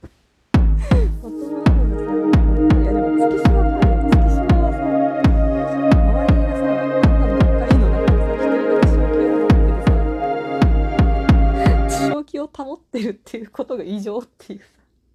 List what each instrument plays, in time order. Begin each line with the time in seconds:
0.54 ambient pad D#4, kick
0.87 ambient pad G#4
0.91 ambient pad A#4, kick
1.38 ambient pad F5
1.66 kick
2.33 ambient pad C#4, kick
2.70 kick
3.01 ambient pad G4
3.17 ambient pad D#5
3.45 kick
3.82 kick
4.12 kick
4.49 kick
4.58 ambient pad C5
5.24 kick
5.92 kick
6.29 kick
6.36 ambient pad G#4 A#4
7.03 kick
7.41 kick
7.70 ambient pad D#4, kick
8.08 kick
8.54 ambient pad F5
8.83 kick
9.50 ambient pad C#4, kick
9.70 ambient pad D#5
9.87 kick
10.11 ambient pad G4
10.62 kick
10.99 kick
11.29 kick
11.66 kick
11.89 ambient pad C5